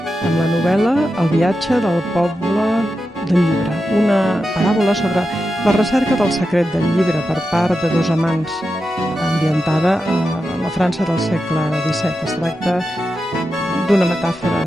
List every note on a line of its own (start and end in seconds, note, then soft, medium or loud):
0.04 0.73 G#4 medium
0.04 0.73 D5 medium
0.04 0.73 G#5 medium
0.22 0.37 G#1 medium
0.22 0.37 G#2 medium
0.22 0.37 D3 medium
0.22 0.37 G#3 medium
0.22 0.37 B3 medium
0.22 0.38 B3 medium
0.22 0.38 D4 medium
0.22 0.38 G#4 medium
0.58 0.74 D1 medium
0.58 0.74 D2 medium
0.58 0.74 D3 soft
0.58 0.74 G#3 soft
0.58 0.74 B3 soft
0.58 0.74 D4 soft
0.58 0.74 G#4 medium
0.58 0.74 G#4 soft
0.77 0.85 F#4 medium
0.77 0.86 D5 medium
0.77 0.85 F#5 medium
0.94 1.10 G#1 soft
0.94 1.10 G#2 medium
0.94 1.10 D3 soft
0.94 1.10 G#3 soft
0.94 1.10 B3 soft
0.94 1.10 D4 soft
0.94 1.12 E4 medium
0.94 1.10 G#4 soft
0.94 1.10 G#4 medium
0.94 1.12 B4 medium
0.94 1.12 E5 medium
1.13 1.31 D4 medium
1.13 1.30 B4 medium
1.13 1.30 D5 medium
1.30 1.46 C#2 medium
1.30 1.46 C#3 medium
1.30 1.46 F3 medium
1.30 1.46 G#3 medium
1.30 1.46 C#4 medium
1.30 1.47 C#4 medium
1.30 1.36 C#4 medium
1.30 1.47 F4 medium
1.30 1.46 G#4 medium
1.30 1.47 G#4 medium
1.30 1.36 G#4 medium
1.30 1.35 C#5 medium
1.40 1.44 F4 medium
1.40 1.45 C#5 medium
1.40 1.45 F5 medium
1.49 2.19 C#4 medium
1.49 2.20 A4 medium
1.49 2.20 C#5 medium
1.68 1.83 G#1 soft
1.68 1.83 G#2 soft
1.68 1.83 F3 soft
1.68 1.83 G#3 soft
1.68 1.83 C#4 soft
1.68 1.83 F4 soft
1.68 1.83 G#4 soft
2.04 2.20 C#2 soft
2.04 2.20 C#3 soft
2.04 2.20 F3 soft
2.04 2.20 G#3 soft
2.04 2.20 C#4 soft
2.04 2.21 F4 soft
2.04 2.20 G#4 soft
2.04 2.21 G#4 soft
2.22 2.31 F4 medium
2.22 2.31 C#5 medium
2.22 2.31 F5 medium
2.41 2.57 F#2 medium
2.41 2.57 F#3 medium
2.41 2.57 A3 medium
2.41 2.57 C#4 medium
2.41 2.93 C#4 medium
2.41 2.57 F#4 medium
2.41 2.57 G#4 medium
2.41 2.93 A4 medium
2.41 2.93 C#5 medium
2.77 2.93 C#2 soft
2.77 2.93 C#3 soft
2.77 2.93 F#3 soft
2.77 2.93 A3 soft
2.77 2.94 A3 soft
2.77 2.94 C#4 soft
2.77 2.94 F#4 soft
2.77 2.94 G#4 soft
2.97 3.06 B3 medium
2.97 3.05 G#4 medium
2.97 3.05 B4 medium
3.15 3.31 F#2 medium
3.15 3.31 F#3 soft
3.15 3.30 A3 soft
3.15 3.31 A3 soft
3.15 3.31 C#4 soft
3.15 3.24 C#4 medium
3.15 3.30 F#4 soft
3.15 3.31 G#4 soft
3.15 3.24 A4 medium
3.15 3.23 C#5 medium
3.34 3.68 C#4 medium
3.34 3.68 A4 medium
3.34 3.68 C#5 medium
3.50 3.66 A1 medium
3.50 3.66 A2 medium
3.50 3.66 E3 medium
3.50 3.66 A3 medium
3.50 3.67 C#4 medium
3.50 3.67 E4 medium
3.50 3.67 A4 medium
3.70 4.38 E4 medium
3.70 4.38 C#5 medium
3.70 4.38 E5 medium
3.86 4.02 E1 soft
3.86 4.02 E2 medium
3.86 4.02 E3 soft
3.86 4.02 A3 soft
3.86 4.02 C#4 soft
3.86 4.03 C#4 soft
3.86 4.03 E4 soft
3.86 4.02 A4 soft
3.86 4.03 A4 soft
4.22 4.38 A1 medium
4.22 4.38 A2 soft
4.22 4.38 E3 soft
4.22 4.38 A3 soft
4.22 4.38 C#4 soft
4.22 4.39 C#4 soft
4.22 4.39 E4 soft
4.22 4.38 A4 soft
4.22 4.39 A4 medium
4.43 4.76 F#4 medium
4.43 4.76 D#5 medium
4.43 4.80 F#5 medium
4.59 4.75 G#1 medium
4.59 4.75 G#2 medium
4.59 4.75 D#3 medium
4.59 4.75 G#3 medium
4.59 4.75 C4 medium
4.59 4.75 F#4 medium
4.59 4.75 G#4 medium
4.78 6.38 G#4 medium
4.78 6.39 F5 medium
4.78 6.39 G#5 medium
4.96 5.11 D#1 medium
4.96 5.11 D#2 medium
4.96 5.11 D#3 soft
4.96 5.11 G#3 soft
4.96 5.11 C4 soft
4.96 5.11 F#4 soft
4.96 5.11 G#4 soft
5.32 5.48 G#1 medium
5.32 5.48 G#2 medium
5.32 5.47 D#3 soft
5.32 5.47 G#3 soft
5.32 5.47 C4 soft
5.32 5.47 F#4 soft
5.32 5.48 F#4 medium
5.32 5.47 G#4 soft
5.56 5.60 A#1 soft
5.56 5.64 B1 medium
5.65 5.69 C2 medium
5.65 5.80 C#3 medium
5.65 5.81 G#3 medium
5.65 5.80 C#4 medium
5.65 5.80 F4 medium
5.65 5.80 G#4 medium
5.69 5.81 F3 medium
6.05 6.17 C#3 medium
6.05 6.17 F3 medium
6.05 6.17 G#3 medium
6.05 6.17 C#4 medium
6.05 6.17 F4 medium
6.05 6.17 G#4 medium
6.24 6.36 C#3 medium
6.24 6.36 F3 medium
6.24 6.36 G#3 medium
6.24 6.35 C#4 medium
6.24 6.35 F4 medium
6.24 6.35 G#4 loud
6.42 6.52 E4 medium
6.42 6.51 A4 medium
6.42 6.50 A5 medium
6.61 6.79 G#4 medium
6.61 6.78 B4 medium
6.61 6.78 B5 medium
6.80 6.95 A1 medium
6.80 6.95 A2 medium
6.80 6.95 E3 medium
6.80 6.95 A3 medium
6.80 6.95 C#4 medium
6.80 6.95 E4 medium
6.80 6.95 A4 medium
6.80 6.97 A4 medium
6.80 6.97 C#5 medium
6.80 6.97 C#6 medium
6.98 7.32 C#5 medium
6.98 7.35 E5 medium
6.98 7.32 E6 medium
7.16 7.31 E1 soft
7.16 7.31 E2 soft
7.16 7.32 C#4 soft
7.16 7.32 E4 soft
7.16 7.32 A4 soft
7.34 7.69 D5 medium
7.34 7.72 F#5 medium
7.34 7.68 F#6 medium
7.53 7.68 A1 soft
7.53 7.69 A2 soft
7.53 7.68 C#4 soft
7.53 7.68 E4 soft
7.53 7.69 A4 soft
7.71 8.14 C#5 medium
7.71 8.13 E5 medium
7.71 8.14 E6 medium
7.89 8.05 F#2 medium
7.89 8.05 E3 medium
7.89 8.05 F#3 medium
7.89 8.05 A#3 medium
7.89 8.05 C#4 medium
7.89 8.05 E4 medium
7.89 8.05 F#4 medium
8.17 8.22 B4 medium
8.17 8.22 D5 medium
8.17 8.21 D6 medium
8.26 8.41 C#2 soft
8.26 8.41 C#3 soft
8.26 8.41 A#3 soft
8.26 8.41 E4 soft
8.26 8.41 F#4 soft
8.26 8.35 A#4 medium
8.26 8.34 C#5 medium
8.26 8.35 C#6 medium
8.43 8.61 F#4 medium
8.43 8.60 A#4 medium
8.43 8.61 A#5 medium
8.62 8.77 F#2 medium
8.62 8.77 F#3 medium
8.62 8.77 A#3 soft
8.62 8.77 E4 soft
8.62 8.77 F#4 soft
8.62 8.79 A#4 medium
8.62 8.79 C#5 medium
8.62 8.79 C#6 medium
8.80 9.14 F#4 medium
8.80 9.14 B4 medium
8.80 9.14 B5 medium
8.97 9.13 F#2 medium
8.97 9.13 D3 medium
8.97 9.13 F#3 medium
8.97 9.13 B3 medium
8.97 9.13 D4 medium
8.97 9.13 F#4 medium
9.15 9.49 D5 medium
9.15 9.53 F#5 medium
9.15 9.50 F#6 medium
9.33 9.49 F#2 medium
9.33 9.49 F#3 soft
9.33 9.49 B3 soft
9.33 9.49 D4 soft
9.33 9.49 F#4 soft
9.52 9.94 C#5 medium
9.52 9.94 E5 medium
9.52 9.94 E6 medium
9.69 9.85 F#2 soft
9.69 9.85 F#3 soft
9.69 9.85 F#3 medium
9.69 9.85 B3 soft
9.69 9.85 D4 soft
9.69 9.85 F#4 medium
9.98 10.06 B4 medium
9.98 10.06 D5 medium
9.98 10.06 D6 medium
10.06 10.21 E2 medium
10.06 10.21 E3 medium
10.06 10.21 G#3 medium
10.06 10.21 B3 medium
10.06 10.21 E4 medium
10.06 10.21 G#4 medium
10.06 10.23 B4 medium
10.06 10.23 E5 medium
10.06 10.23 E6 medium
10.25 10.33 B4 medium
10.25 10.33 D5 medium
10.25 10.33 D6 medium
10.42 10.58 B1 soft
10.42 10.58 B2 soft
10.42 10.58 B3 soft
10.42 10.58 E4 soft
10.42 10.58 G#4 soft
10.42 10.60 G#4 medium
10.42 10.62 C#5 medium
10.42 10.60 C#6 medium
10.61 10.78 G#4 soft
10.61 10.78 B4 medium
10.61 10.78 B5 medium
10.79 10.95 E2 soft
10.79 10.95 E3 soft
10.79 10.95 B3 soft
10.79 10.95 E4 soft
10.79 10.88 E4 medium
10.79 10.95 G#4 soft
10.79 10.88 A4 medium
10.79 10.88 A5 medium
10.97 11.32 E4 medium
10.97 11.32 B4 medium
10.97 11.31 B5 medium
11.16 11.31 A1 medium
11.16 11.32 A2 medium
11.16 11.31 E3 medium
11.16 11.32 A3 medium
11.16 11.31 C#4 medium
11.16 11.32 C#4 medium
11.16 11.31 E4 medium
11.16 11.31 A4 medium
11.16 11.32 A4 medium
11.34 11.68 A4 medium
11.34 11.68 C#5 medium
11.34 11.68 C#6 medium
11.52 11.68 E1 soft
11.52 11.68 E2 soft
11.52 11.68 C#4 soft
11.52 11.68 E4 soft
11.52 11.68 A4 soft
11.71 12.22 C#5 medium
11.71 12.27 E5 medium
11.71 12.22 E6 medium
11.89 12.04 A1 medium
11.89 12.04 A2 soft
11.89 12.04 C#4 soft
11.89 12.04 E4 soft
11.89 12.04 A4 soft
12.24 12.40 B1 medium
12.24 12.40 B2 medium
12.24 12.40 F#3 medium
12.24 12.40 B3 medium
12.24 12.40 D#4 medium
12.24 12.40 A4 medium
12.24 12.34 D#5 medium
12.24 12.34 F#5 medium
12.24 12.34 F#6 medium
12.43 12.52 E5 medium
12.43 12.52 G#5 medium
12.43 12.51 G#6 medium
12.60 12.76 F#1 medium
12.60 12.76 F#2 medium
12.60 12.76 B3 soft
12.60 12.76 D#4 soft
12.60 12.76 A4 soft
12.60 12.69 F#5 medium
12.60 12.70 A5 medium
12.60 12.69 A6 medium
12.80 12.96 F#5 medium
12.80 12.98 A5 medium
12.80 12.96 A6 medium
12.96 13.12 B1 medium
12.96 13.12 B2 medium
12.96 13.12 B3 soft
12.96 13.13 D#4 soft
12.96 13.14 F#4 medium
12.96 13.16 A4 medium
12.96 13.13 A4 medium
12.96 13.14 A5 medium
13.15 13.32 G#4 medium
13.15 13.32 B4 medium
13.15 13.32 B5 medium
13.32 13.48 E2 medium
13.32 13.48 E3 medium
13.32 13.49 E3 medium
13.32 13.48 A3 medium
13.32 13.48 C#4 medium
13.32 13.49 C#4 medium
13.32 13.49 E4 medium
13.32 13.42 E4 medium
13.32 13.48 A4 medium
13.32 13.49 A4 medium
13.32 13.42 B4 medium
13.32 13.41 B5 medium
13.51 13.85 A4 medium
13.51 13.89 C#5 medium
13.51 13.85 C#6 medium
13.68 13.84 E2 medium
13.68 13.84 E3 medium
13.68 13.85 E3 soft
13.68 13.85 C#4 soft
13.68 13.85 E4 soft
13.68 13.85 A4 medium
13.88 14.22 B4 medium
13.88 14.22 E5 loud
13.88 14.21 E6 medium
14.05 14.21 E2 medium
14.05 14.21 E3 medium
14.05 14.21 D4 soft
14.05 14.21 E4 soft
14.05 14.21 G#4 medium
14.24 14.33 B4 medium
14.24 14.33 D5 medium
14.24 14.33 D6 medium
14.42 14.58 A1 medium
14.42 14.58 A2 medium
14.42 14.58 E3 medium
14.42 14.58 A3 medium
14.42 14.58 C#4 medium
14.42 14.58 E4 medium
14.42 14.64 A4 medium
14.42 14.58 A4 medium
14.42 14.64 C#5 medium
14.42 14.64 C#6 medium